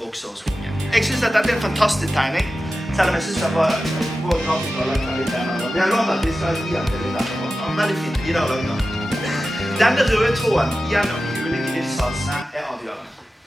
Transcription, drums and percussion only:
0.48 kick loud
0.48 closed hi-hat medium
0.80 closed hi-hat soft
1.12 closed hi-hat medium
1.44 snare medium
1.44 closed hi-hat medium
1.76 closed hi-hat medium
2.08 closed hi-hat medium
2.40 kick loud
2.40 closed hi-hat medium
2.72 closed hi-hat medium
3.03 closed hi-hat medium
3.37 snare soft
3.69 snare medium
3.85 snare medium
4.01 snare medium
4.31 kick loud
4.31 crash medium
4.63 closed hi-hat medium
4.95 kick medium
4.95 closed hi-hat medium
5.27 snare medium
5.27 closed hi-hat medium
5.59 closed hi-hat medium
5.91 closed hi-hat medium
6.23 kick loud
6.23 closed hi-hat medium
6.55 closed hi-hat medium
6.87 kick medium
6.87 closed hi-hat medium
7.19 snare medium
7.19 closed hi-hat medium
7.51 closed hi-hat medium
7.83 closed hi-hat medium
8.15 kick loud
8.15 closed hi-hat medium
8.47 closed hi-hat soft
8.79 kick medium
8.79 closed hi-hat soft
9.12 snare loud
9.12 closed hi-hat medium
9.44 closed hi-hat medium
9.76 closed hi-hat medium
10.08 kick medium
10.08 closed hi-hat medium
10.40 closed hi-hat medium
10.71 closed hi-hat medium
11.03 snare medium
11.03 closed hi-hat medium
11.35 closed hi-hat medium
11.67 closed hi-hat medium
12.00 kick loud
12.00 closed hi-hat medium
12.32 closed hi-hat medium

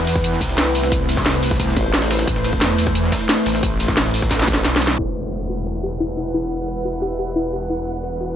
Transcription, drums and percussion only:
0.07 open hi-hat medium
0.07 ride medium
0.07 shaker medium
0.16 kick loud
0.16 snare soft
0.16 shaker soft
0.24 closed hi-hat medium
0.24 ride medium
0.33 snare soft
0.41 kick medium
0.41 closed hi-hat medium
0.41 ride medium
0.41 shaker medium
0.49 snare medium
0.49 shaker soft
0.58 snare loud
0.58 closed hi-hat medium
0.58 ride medium
0.66 snare medium
0.75 open hi-hat medium
0.75 ride medium
0.75 shaker medium
0.83 snare medium
0.92 kick loud
0.92 closed hi-hat medium
0.92 ride medium
1.09 snare medium
1.09 closed hi-hat medium
1.09 ride medium
1.09 shaker medium
1.17 kick loud
1.17 snare soft
1.26 snare loud
1.26 closed hi-hat medium
1.26 ride medium
1.34 snare medium
1.43 open hi-hat medium
1.43 ride medium
1.43 shaker medium
1.51 kick loud
1.51 snare medium
1.51 shaker soft
1.60 kick medium
1.60 closed hi-hat medium
1.60 ride medium
1.68 snare soft
1.77 kick loud
1.77 closed hi-hat medium
1.77 ride medium
1.77 shaker medium
1.85 shaker soft
1.94 snare loud
1.94 closed hi-hat medium
1.94 ride medium
2.02 snare loud
2.02 ride medium
2.11 snare loud
2.11 open hi-hat medium
2.11 ride medium
2.11 shaker medium
2.19 snare loud
2.19 ride medium
2.27 kick loud
2.27 closed hi-hat medium
2.27 ride medium
2.36 snare medium
2.44 snare medium
2.44 closed hi-hat medium
2.44 ride medium
2.44 shaker medium
2.53 kick loud
2.61 snare loud
2.61 closed hi-hat medium
2.61 ride medium
2.70 snare soft
2.78 open hi-hat medium
2.78 ride medium
2.78 shaker medium
2.87 kick loud
2.87 snare soft
2.87 shaker soft
2.95 closed hi-hat medium
2.95 ride medium
3.04 snare soft
3.12 kick medium
3.12 snare loud
3.12 closed hi-hat medium
3.12 ride medium
3.12 shaker medium
3.21 snare medium
3.21 shaker soft
3.29 snare loud
3.29 closed hi-hat medium
3.29 ride medium
3.38 snare medium
3.46 open hi-hat medium
3.46 ride medium
3.46 shaker medium
3.55 snare medium
3.63 kick loud
3.63 closed hi-hat loud
3.63 ride medium
3.80 snare medium
3.80 closed hi-hat medium
3.80 ride medium
3.80 shaker medium
3.88 kick loud
3.88 snare soft
3.97 snare loud
3.97 closed hi-hat loud
3.97 ride medium
4.06 snare medium
4.14 open hi-hat medium
4.14 ride medium
4.14 shaker medium
4.22 kick loud
4.22 snare medium
4.22 shaker soft
4.31 kick medium
4.31 snare medium
4.31 snare loud
4.31 closed hi-hat medium
4.31 ride medium
4.39 snare loud
4.39 ride medium
4.42 snare medium
4.48 kick loud
4.48 closed hi-hat medium
4.48 ride medium
4.48 shaker medium
4.53 snare medium
4.53 shaker soft
4.56 snare soft
4.65 snare medium
4.65 closed hi-hat loud
4.65 ride medium
4.73 snare soft
4.76 snare loud
4.82 open hi-hat medium
4.82 ride medium
4.82 shaker medium
4.87 snare loud
4.90 snare medium
4.99 closed hi-hat medium
4.99 crash medium
5.15 closed hi-hat medium
5.32 closed hi-hat medium
5.49 closed hi-hat medium
5.66 closed hi-hat medium
5.83 closed hi-hat medium
6.00 closed hi-hat medium
6.17 closed hi-hat medium
6.34 closed hi-hat medium
6.51 closed hi-hat medium
6.68 closed hi-hat medium
6.85 closed hi-hat medium
7.02 closed hi-hat medium
7.19 closed hi-hat medium
7.36 closed hi-hat medium
7.53 closed hi-hat medium
7.70 closed hi-hat medium
7.87 closed hi-hat medium
8.04 closed hi-hat medium
8.21 closed hi-hat medium

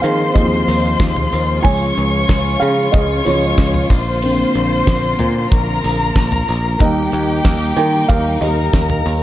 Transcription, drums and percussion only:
0.03 hi-hat pedal medium
0.03 open hi-hat medium
0.35 kick loud
0.35 hi-hat pedal medium
0.35 open hi-hat loud
0.68 hi-hat pedal medium
0.68 open hi-hat medium
1.00 kick loud
1.00 snare loud
1.00 hi-hat pedal medium
1.00 open hi-hat medium
1.16 floor tom medium
1.32 hi-hat pedal medium
1.32 open hi-hat medium
1.65 kick loud
1.65 hi-hat pedal medium
1.65 open hi-hat loud
1.97 hi-hat pedal medium
1.97 open hi-hat medium
2.29 kick loud
2.29 snare loud
2.29 hi-hat pedal medium
2.29 open hi-hat loud
2.61 hi-hat pedal medium
2.61 open hi-hat medium
2.93 kick loud
2.93 hi-hat pedal medium
2.93 open hi-hat medium
3.26 hi-hat pedal medium
3.26 open hi-hat medium
3.58 kick loud
3.58 snare loud
3.58 hi-hat pedal medium
3.58 open hi-hat medium
3.74 floor tom medium
3.90 kick loud
3.90 hi-hat pedal medium
3.90 open hi-hat medium
4.22 hi-hat pedal medium
4.22 open hi-hat loud
4.55 hi-hat pedal medium
4.55 open hi-hat medium
4.87 kick loud
4.87 snare loud
4.87 hi-hat pedal medium
4.87 open hi-hat loud
5.19 floor tom medium
5.19 hi-hat pedal medium
5.19 open hi-hat medium
5.51 kick loud
5.51 hi-hat pedal medium
5.51 open hi-hat medium
5.84 hi-hat pedal medium
5.84 open hi-hat medium
6.16 kick loud
6.16 snare loud
6.16 hi-hat pedal medium
6.16 open hi-hat medium
6.32 floor tom medium
6.48 hi-hat pedal medium
6.48 open hi-hat medium
6.80 kick loud
6.80 hi-hat pedal medium
6.80 open hi-hat loud
7.12 hi-hat pedal medium
7.12 open hi-hat medium
7.45 kick loud
7.45 snare loud
7.45 hi-hat pedal medium
7.45 open hi-hat medium
7.76 hi-hat pedal medium
7.76 open hi-hat medium
8.09 kick loud
8.09 hi-hat pedal medium
8.09 open hi-hat medium
8.41 hi-hat pedal medium
8.41 open hi-hat medium
8.73 kick loud
8.73 snare loud
8.73 hi-hat pedal medium
8.73 open hi-hat medium
8.90 floor tom medium
9.06 hi-hat pedal medium
9.06 open hi-hat medium

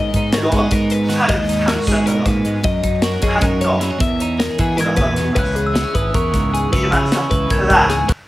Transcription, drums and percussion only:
0.14 kick medium
0.14 closed hi-hat medium
0.32 snare loud
0.32 closed hi-hat medium
0.52 kick medium
0.52 closed hi-hat medium
0.71 kick medium
0.71 closed hi-hat medium
0.90 closed hi-hat medium
1.10 snare soft
1.10 closed hi-hat medium
1.29 kick loud
1.29 closed hi-hat medium
1.49 closed hi-hat medium
1.68 snare loud
1.68 closed hi-hat medium
1.87 kick medium
1.87 closed hi-hat medium
2.07 closed hi-hat medium
2.26 kick medium
2.26 snare soft
2.26 closed hi-hat medium
2.45 closed hi-hat medium
2.64 kick loud
2.64 closed hi-hat medium
2.84 kick medium
2.84 closed hi-hat medium
3.02 snare loud
3.02 closed hi-hat medium
3.22 kick medium
3.22 snare soft
3.22 closed hi-hat medium
3.41 kick loud
3.41 closed hi-hat medium
3.61 closed hi-hat medium
3.81 snare soft
3.81 closed hi-hat medium
4.00 kick loud
4.00 closed hi-hat medium
4.20 closed hi-hat medium
4.40 snare loud
4.40 closed hi-hat medium
4.59 kick medium
4.59 closed hi-hat medium
4.78 snare soft
4.78 closed hi-hat medium
4.96 kick medium
4.96 snare soft
4.96 closed hi-hat medium
5.16 snare soft
5.16 closed hi-hat medium
5.36 kick medium
5.36 closed hi-hat medium
5.56 closed hi-hat medium
5.75 snare medium
5.75 closed hi-hat medium
5.95 kick medium
5.95 closed hi-hat medium
6.14 kick medium
6.14 closed hi-hat medium
6.34 kick medium
6.34 snare soft
6.34 closed hi-hat medium
6.55 closed hi-hat medium
6.73 kick loud
6.73 closed hi-hat medium
6.92 kick medium
6.92 closed hi-hat medium
7.12 snare medium
7.12 closed hi-hat medium
7.31 kick medium
7.31 closed hi-hat medium
7.50 kick medium
7.50 closed hi-hat medium
7.70 kick medium
7.70 closed hi-hat medium
7.90 snare soft
7.90 closed hi-hat medium
8.09 kick medium
8.09 closed hi-hat medium

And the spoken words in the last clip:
Jeg lover. Færre enn fem søndager. 15 år hvor det har vært nye mennesker. Nye mennesker hver